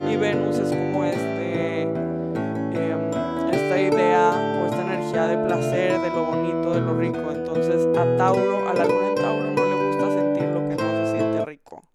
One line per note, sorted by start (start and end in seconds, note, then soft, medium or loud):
0.00 1.08 G2 medium
0.00 0.31 D3 medium
0.00 0.11 B3 soft
0.00 0.93 F4 medium
0.00 0.71 G4 medium
0.12 0.32 B3 soft
0.32 0.71 D3 medium
0.32 0.53 B3 soft
0.54 1.09 B3 soft
0.72 1.08 D3 medium
0.72 1.11 G4 medium
0.93 1.09 D4 soft
1.12 1.95 A2 medium
1.12 1.53 E3 soft
1.12 3.55 G3 medium
1.12 2.34 C#4 soft
1.12 3.12 G4 medium
1.54 2.74 E3 medium
1.95 2.35 E2 medium
2.35 3.15 A2 medium
2.35 2.54 C#4 medium
2.55 2.75 C#4 soft
2.75 3.50 E3 medium
2.75 3.35 C#4 medium
3.12 3.55 E2 medium
3.12 3.52 E4 medium
3.36 3.50 C#4 soft
3.53 4.71 D3 medium
3.53 3.91 G4 loud
3.75 4.14 D4 soft
3.92 5.13 A3 medium
3.92 4.31 A4 loud
4.16 4.53 D4 soft
4.32 4.73 A2 medium
4.32 4.71 G4 loud
4.54 4.93 D4 soft
4.72 5.71 D3 medium
4.72 5.48 F4 medium
4.94 5.88 D4 soft
5.14 5.88 A3 medium
5.49 5.72 C3 medium
5.49 5.89 F4 medium
5.72 5.92 D3 medium
5.90 7.12 E2 medium
5.90 7.94 E4 medium
6.14 7.13 B3 soft
6.33 7.09 E3 medium
6.73 7.09 B2 medium
6.73 7.09 A3 soft
7.13 8.37 E2 medium
7.13 7.33 B3 soft
7.34 7.54 B3 soft
7.55 8.32 E3 medium
7.55 8.16 B3 soft
7.94 8.32 B2 medium
7.94 8.27 G#4 medium
8.17 8.32 B3 soft
8.28 8.33 A4 medium
8.34 9.59 G3 medium
8.34 8.75 B4 loud
8.59 9.39 G4 soft
8.76 9.98 D4 medium
8.76 8.83 B4 loud
8.84 8.89 A4 medium
8.89 9.16 B4 loud
9.16 10.38 D3 medium
9.16 9.57 C5 loud
9.41 9.79 G4 soft
9.57 10.75 G3 medium
9.57 10.78 B4 loud
9.80 10.19 G4 soft
9.99 10.74 D4 medium
10.20 10.39 G4 soft
10.40 10.75 D3 medium
10.40 10.75 G4 soft
10.78 11.46 A2 medium
10.78 11.19 A3 soft
10.78 11.19 E4 soft
10.78 11.46 C5 loud
11.19 11.46 A3 medium
11.19 11.39 E4 medium
11.40 11.46 E4 soft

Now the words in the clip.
Y Venus es como este, em, esta idea o esta energía de placer, de lo bonito, de lo rico. Entonces a Tauro, a la luna en Tauro no le gusta sentir lo que no se siente rico.